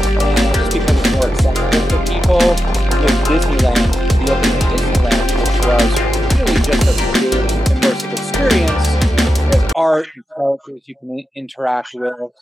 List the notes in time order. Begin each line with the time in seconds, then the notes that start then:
Already playing: D3 G3 A#3 G4 D5 G5
0.03 G#1, closed hi-hat
0.20 A#3 D4 G4, closed hi-hat
0.29 snare
0.37 snare, closed hi-hat
0.45 snare
0.54 F1 A#3 D4 G4, kick, snare, closed hi-hat
0.63 cross-stick
0.71 closed hi-hat
0.79 snare
0.88 kick, snare, closed hi-hat
0.96 snare, closed hi-hat
1.05 snare, closed hi-hat
1.13 kick, cross-stick, snare
1.22 closed hi-hat
1.39 F1 C3 F3 G#3 F4, kick, closed hi-hat
1.55 G#3 C4 F4, closed hi-hat
1.72 snare, closed hi-hat
1.87 G#3 C4 F4 C5, kick, closed hi-hat
2.06 closed hi-hat
2.24 D#1, kick, closed hi-hat
2.32 snare
2.40 snare, closed hi-hat
2.48 cross-stick, snare
2.58 closed hi-hat
2.66 snare
2.74 G1, closed hi-hat
2.91 G#3 C4 F4, closed hi-hat
3.01 snare
3.08 snare, closed hi-hat
3.17 snare
3.25 F1 G#3 C4 F4, snare, closed hi-hat
3.34 cross-stick
3.42 closed hi-hat
3.50 snare
3.59 kick, snare, closed hi-hat
3.76 snare, closed hi-hat
3.85 kick, cross-stick, snare
3.93 closed hi-hat
4.10 F1 G4, kick, closed hi-hat
4.27 G#3 C4 F4, closed hi-hat
4.44 snare, closed hi-hat
4.61 G#3 C4 F4, kick, closed hi-hat
4.78 closed hi-hat
4.94 D#1, kick, closed hi-hat
5.03 snare
5.12 snare, closed hi-hat
5.20 cross-stick, snare
5.29 snare, closed hi-hat
5.37 snare, closed hi-hat
5.45 G1, snare, closed hi-hat
5.54 snare, closed hi-hat
5.63 G#3 C4 F4, closed hi-hat
5.71 cross-stick, snare
5.79 snare, closed hi-hat
5.88 snare
5.96 G#1 G#3 C4 F4, snare, closed hi-hat
6.05 cross-stick
6.13 closed hi-hat
6.22 snare
6.30 D#1, kick, snare, closed hi-hat
6.47 snare, closed hi-hat
6.55 kick, snare
6.64 closed hi-hat
6.73 snare
6.81 G1 D3 G3 A#3 G4, kick, closed hi-hat, crash
6.98 A#3 D4 G4, closed hi-hat
7.15 snare, closed hi-hat
7.32 G#1 A#3 D4 G4, closed hi-hat
7.49 closed hi-hat
7.66 kick, closed hi-hat
7.74 snare
7.82 snare, closed hi-hat
7.91 cross-stick, snare
8.00 closed hi-hat
8.08 snare
8.17 closed hi-hat
8.34 F1 A#3 D4 G4, closed hi-hat
8.42 snare
8.51 D2, snare, closed hi-hat
8.59 snare
8.67 A#3 D4 G4, kick, snare, closed hi-hat
8.76 cross-stick
8.84 closed hi-hat
8.93 snare
9.01 kick, snare, closed hi-hat
9.18 snare, closed hi-hat
9.27 kick, cross-stick, snare
9.35 D2, closed hi-hat
9.52 G1, kick, closed hi-hat
9.69 A#3 D4 G4, closed hi-hat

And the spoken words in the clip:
and just because it's more accessible for people. With Disneyland, the opening of Disneyland, which was really just a big immersive experience, as art and characters you can interact with